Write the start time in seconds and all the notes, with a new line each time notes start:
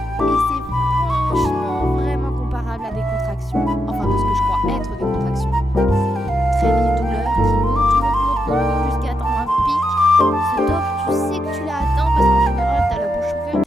Already playing: A1 G5
0.19 E3 A3 D4 G4 D6
0.69 B1 B5
1.10 C#6
1.29 E3 A3 D4 F#4 B5
1.42 F#2 G#5
1.68 F#5
1.79 B1 E3 A3 D4 F#4
2.78 A5, muted upright bass stroke
2.88 B1 D#5
2.94 E5
3.52 D3 G#3 C#4 E4 F#5
3.66 B5
3.90 F#5
4.03 G1 F3 A#3 D#4 G4 B5
4.63 F3 A#3 D#4 F4
4.79 D#5
4.89 A#1
5.00 B1 G3 C4 F4 A4 G5
5.14 C2
5.40 A5
5.52 A#5
5.74 G3 C4 F4 A#4 G5
5.88 G2 A5
6.16 G5
6.25 C2 F5
6.62 F3 A#3 D#4 A4
7.02 G5
7.26 A#5
7.36 G1 F3 A#3 D#4 A4
7.63 C6
7.76 D6
8.02 A#5
8.14 C6
8.36 A5
8.47 C2 A#3 D#4 A4 D5 G5
9.23 A5
9.45 C6, muted upright bass stroke
9.58 F2
9.83 D#6
9.97 D6
10.19 A3 D4 G4 C5 C6
10.32 A5
10.56 A3 D4 G4 C5 G5, muted upright bass stroke
10.68 F2
11.07 A3 D4 G4 C5
11.45 D#5
11.68 G#5 A5
11.80 C2
12.07 A#5
12.18 G3 C4 F4 A#4
12.46 G5
12.58 F5
12.78 F2
12.91 E2
12.96 D5
13.53 D3 G3 C4 E4